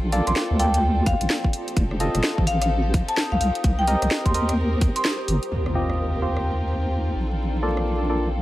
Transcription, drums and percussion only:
0.12 open hi-hat loud
0.27 cross-stick soft
0.27 closed hi-hat medium
0.36 snare loud
0.59 open hi-hat loud
0.74 closed hi-hat medium
1.06 kick loud
1.06 open hi-hat loud
1.21 closed hi-hat medium
1.30 snare loud
1.44 kick medium
1.53 open hi-hat loud
1.68 closed hi-hat soft
1.77 kick loud
1.77 closed hi-hat medium
1.91 cross-stick soft
2.00 open hi-hat loud
2.15 cross-stick soft
2.15 closed hi-hat medium
2.24 snare loud
2.38 kick medium
2.47 open hi-hat loud
2.62 cross-stick medium
2.62 closed hi-hat medium
2.94 kick loud
2.94 open hi-hat loud
3.08 closed hi-hat medium
3.17 snare loud
3.41 open hi-hat loud
3.55 closed hi-hat soft
3.64 kick loud
3.64 closed hi-hat medium
3.88 open hi-hat loud
4.02 cross-stick soft
4.02 closed hi-hat medium
4.11 snare loud
4.26 kick medium
4.26 closed hi-hat soft
4.34 open hi-hat loud
4.49 cross-stick medium
4.49 closed hi-hat medium
4.81 kick loud
4.81 open hi-hat loud
4.96 closed hi-hat medium
5.05 snare loud
5.28 open hi-hat loud
5.43 open hi-hat medium
5.66 cross-stick soft
5.90 cross-stick soft
6.37 cross-stick soft
7.77 cross-stick soft

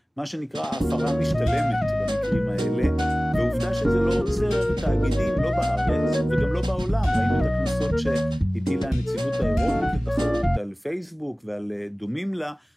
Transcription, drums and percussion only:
0.55 snare medium
0.63 snare medium
0.72 snare medium
0.80 brush sweep soft
0.89 snare soft
0.97 snare soft
1.06 snare soft
1.06 hi-hat pedal soft
1.21 snare soft
1.31 brush sweep soft
1.46 kick medium
1.46 ride medium
1.57 hi-hat pedal medium
1.82 brush sweep soft
2.07 snare soft
2.07 hi-hat pedal medium
2.23 snare soft
2.33 brush sweep soft
2.58 snare soft
2.58 hi-hat pedal soft
2.83 brush sweep soft
2.98 snare medium
2.98 ride medium
3.09 hi-hat pedal soft
3.35 brush sweep soft
3.59 snare soft
3.59 hi-hat pedal soft
3.75 snare soft
3.85 brush sweep soft
4.10 snare soft
4.10 hi-hat pedal soft
4.25 snare soft
4.36 brush sweep soft
4.50 snare medium
4.50 ride medium
4.61 hi-hat pedal soft
4.76 snare soft
4.87 brush sweep soft
5.11 snare soft
5.11 hi-hat pedal medium
5.26 snare soft
5.36 brush sweep soft
5.62 snare soft
5.62 hi-hat pedal soft
5.77 snare soft
5.87 brush sweep soft
6.12 snare soft
6.12 hi-hat pedal soft
6.38 brush sweep soft
6.62 snare soft
6.62 hi-hat pedal soft
6.78 snare soft
6.88 brush sweep soft
7.03 kick medium
7.03 ride medium
7.13 hi-hat pedal soft
7.39 brush sweep soft
7.65 snare medium
7.65 hi-hat pedal soft
7.80 snare soft
7.90 brush sweep soft
8.05 kick soft
8.15 snare soft
8.15 hi-hat pedal medium
8.30 snare soft
8.41 brush sweep soft
8.66 hi-hat pedal soft
8.66 mid tom soft
8.81 mid tom medium
8.91 brush sweep soft
8.91 kick medium
8.91 ride medium
9.17 snare medium
9.17 hi-hat pedal soft
9.32 snare soft
9.42 brush sweep soft
9.57 kick medium
9.57 ride medium
9.67 hi-hat pedal soft
9.92 brush sweep soft
10.18 snare medium
10.18 hi-hat pedal soft
10.33 snare soft
10.44 brush sweep soft

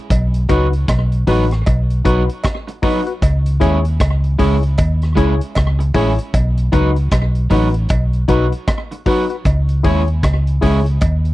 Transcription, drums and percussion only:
0.10 kick loud
0.10 closed hi-hat medium
0.10 cowbell medium
0.34 closed hi-hat medium
0.49 kick medium
0.49 closed hi-hat medium
0.73 closed hi-hat soft
0.88 kick medium
0.88 cross-stick medium
0.88 closed hi-hat medium
0.88 cowbell medium
1.12 closed hi-hat soft
1.27 kick medium
1.27 open hi-hat medium
1.51 cross-stick medium
1.51 closed hi-hat medium
1.66 kick loud
1.66 closed hi-hat medium
1.66 cowbell medium
1.90 closed hi-hat soft
2.05 kick medium
2.05 closed hi-hat medium
2.29 closed hi-hat soft
2.44 kick loud
2.44 cross-stick loud
2.44 closed hi-hat medium
2.44 cowbell medium
2.68 closed hi-hat medium
2.83 kick loud
2.83 open hi-hat medium
3.07 closed hi-hat soft
3.22 kick loud
3.22 closed hi-hat medium
3.22 cowbell medium
3.46 closed hi-hat medium
3.61 kick medium
3.61 closed hi-hat medium
3.85 closed hi-hat soft
4.00 kick medium
4.00 cross-stick loud
4.00 closed hi-hat medium
4.00 cowbell medium
4.24 closed hi-hat soft
4.39 kick medium
4.39 open hi-hat medium
4.63 closed hi-hat medium
4.77 kick loud
4.77 closed hi-hat medium
4.77 cowbell medium
5.02 cross-stick medium
5.02 closed hi-hat soft
5.17 kick medium
5.17 closed hi-hat medium
5.41 closed hi-hat medium
5.55 kick medium
5.55 cross-stick loud
5.55 closed hi-hat medium
5.55 cowbell medium
5.80 closed hi-hat medium
5.94 kick medium
5.94 open hi-hat medium
6.18 closed hi-hat soft
6.34 kick loud
6.34 closed hi-hat medium
6.34 cowbell medium
6.57 closed hi-hat medium
6.72 kick medium
6.72 closed hi-hat medium
6.96 closed hi-hat soft
7.11 kick medium
7.11 cross-stick loud
7.11 closed hi-hat loud
7.11 cowbell medium
7.35 closed hi-hat soft
7.50 kick medium
7.50 open hi-hat medium
7.74 closed hi-hat medium
7.89 kick loud
7.89 closed hi-hat medium
7.89 cowbell medium
8.13 closed hi-hat soft
8.28 kick medium
8.28 closed hi-hat medium
8.52 closed hi-hat medium
8.67 kick loud
8.67 cross-stick loud
8.67 closed hi-hat medium
8.67 cowbell medium
8.91 closed hi-hat medium
9.06 kick medium
9.06 open hi-hat medium
9.30 closed hi-hat soft
9.45 kick loud
9.45 closed hi-hat medium
9.45 cowbell medium
9.69 closed hi-hat soft
9.84 kick loud
9.84 open hi-hat soft
10.08 closed hi-hat soft
10.23 kick loud
10.23 cross-stick loud
10.23 closed hi-hat medium
10.23 cowbell medium
10.47 closed hi-hat soft
10.62 kick medium
10.62 open hi-hat medium
10.86 closed hi-hat medium
11.01 kick loud
11.01 closed hi-hat medium
11.01 cowbell medium
11.25 closed hi-hat soft

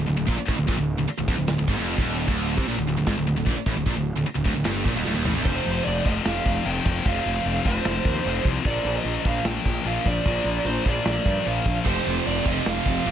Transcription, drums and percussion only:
0.28 kick loud
0.28 open hi-hat medium
0.48 kick loud
0.68 kick loud
0.68 open hi-hat medium
1.08 open hi-hat medium
1.28 kick loud
1.48 snare loud
1.48 open hi-hat medium
1.68 kick loud
1.89 open hi-hat medium
1.98 kick loud
2.28 kick loud
2.28 open hi-hat medium
2.58 kick loud
2.68 open hi-hat medium
3.07 kick loud
3.07 snare loud
3.07 open hi-hat medium
3.46 kick loud
3.46 open hi-hat medium
3.66 kick loud
3.86 kick loud
3.86 open hi-hat medium
4.25 open hi-hat medium
4.45 kick loud
4.65 snare loud
4.65 open hi-hat medium
4.85 kick loud
5.05 snare medium
5.25 floor tom medium
5.45 kick loud
5.45 crash loud
5.45 crash medium
5.85 crash medium
6.06 kick medium
6.25 snare loud
6.25 crash medium
6.46 kick medium
6.66 crash medium
6.86 kick medium
7.06 kick loud
7.06 crash medium
7.46 crash medium
7.65 kick medium
7.85 snare loud
7.85 crash medium
8.05 kick medium
8.25 crash medium
8.45 kick medium
8.65 kick loud
8.65 crash medium
9.05 crash medium
9.25 kick medium
9.45 snare loud
9.45 crash medium
9.65 kick medium
9.85 crash medium
10.06 kick medium
10.26 kick loud
10.26 crash medium
10.66 crash medium
10.86 kick medium
11.05 snare loud
11.05 crash medium
11.26 kick medium
11.46 crash medium
11.66 kick medium
11.85 kick loud
11.85 crash medium
12.26 crash medium
12.46 kick medium
12.66 snare loud
12.66 crash medium
12.86 kick medium
13.06 crash medium

